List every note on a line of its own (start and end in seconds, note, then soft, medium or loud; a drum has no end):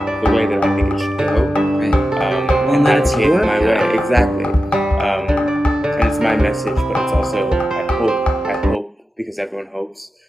0.00 0.25 G2 medium
0.00 1.29 D4 medium
0.00 1.08 E4 medium
0.00 0.26 G4 medium
0.00 0.27 A4 medium
0.00 0.13 A#4 medium
0.00 0.92 E5 medium
0.07 0.63 D5 medium
0.16 calabash click soft
0.26 0.62 G2 medium
0.26 1.68 G4 medium
0.26 calabash thump medium
0.26 calabash click medium
0.35 calabash click soft
0.44 calabash click soft
0.53 calabash click soft
0.62 1.55 G2 medium
0.62 1.00 D5 medium
0.62 calabash click medium
0.81 calabash thump medium
0.91 calabash click soft
1.00 2.11 D5 medium
1.18 1.98 D3 medium
1.18 calabash click soft
1.28 calabash click soft
1.37 calabash thump medium
1.37 calabash click soft
1.56 1.98 G2 medium
1.56 2.59 E5 medium
1.56 calabash click medium
1.75 calabash click soft
1.93 2.48 C3 medium
1.93 calabash thump medium
1.93 calabash click medium
2.12 3.44 A4 medium
2.12 calabash click soft
2.21 calabash click soft
2.30 2.87 G4 medium
2.30 calabash click soft
2.40 calabash click soft
2.49 2.86 C3 medium
2.49 4.30 C4 medium
2.49 calabash thump medium
2.49 calabash click medium
2.58 calabash click soft
2.86 3.10 C3 medium
2.86 4.28 G4 medium
2.86 calabash click medium
2.95 calabash click soft
3.05 calabash thump medium
3.14 calabash click medium
3.23 4.43 C5 medium
3.23 calabash thump soft
3.42 3.80 F3 medium
3.42 calabash thump soft
3.60 calabash thump soft
3.79 4.22 F3 medium
3.79 4.92 D5 medium
3.79 calabash click soft
3.98 calabash click medium
4.17 6.45 G2 medium
4.17 calabash thump medium
4.45 calabash click soft
4.54 calabash thump medium
4.54 calabash click soft
4.63 calabash click soft
4.72 5.34 G3 medium
4.72 calabash click medium
4.82 calabash click soft
4.91 calabash thump medium
5.00 calabash click soft
5.10 calabash click soft
5.19 calabash click soft
5.28 5.83 D3 medium
5.28 calabash thump medium
5.28 calabash click soft
5.37 calabash click medium
5.46 6.59 D5 medium
5.46 calabash click soft
5.56 calabash click soft
5.65 6.27 A4 medium
5.65 calabash thump medium
5.65 calabash click medium
5.84 6.45 D3 medium
5.93 calabash click soft
6.02 calabash thump medium
6.02 calabash click medium
6.12 calabash click soft
6.21 7.48 A#4 medium
6.30 calabash click soft
6.39 7.57 C3 medium
6.39 calabash thump medium
6.67 calabash click soft
6.77 7.58 E4 medium
6.77 calabash thump medium
6.77 calabash click soft
6.86 calabash click soft
6.95 7.33 C4 medium
6.95 calabash click medium
7.05 calabash click soft
7.14 calabash thump medium
7.23 calabash click soft
7.33 8.07 C4 medium
7.33 calabash click soft
7.42 calabash click soft
7.51 8.69 F3 medium
7.51 calabash thump soft
7.51 calabash click soft
7.60 calabash click soft
7.70 8.75 C5 medium
7.70 calabash click soft
7.80 calabash click soft
7.89 8.75 G4 medium
7.89 calabash thump medium
7.89 calabash click medium
8.08 8.75 C4 medium
8.17 calabash click soft
8.26 calabash thump medium
8.26 calabash click medium
8.36 calabash click soft
8.45 8.75 A4 medium
8.54 calabash click soft
8.63 8.75 G2 medium
8.63 calabash thump medium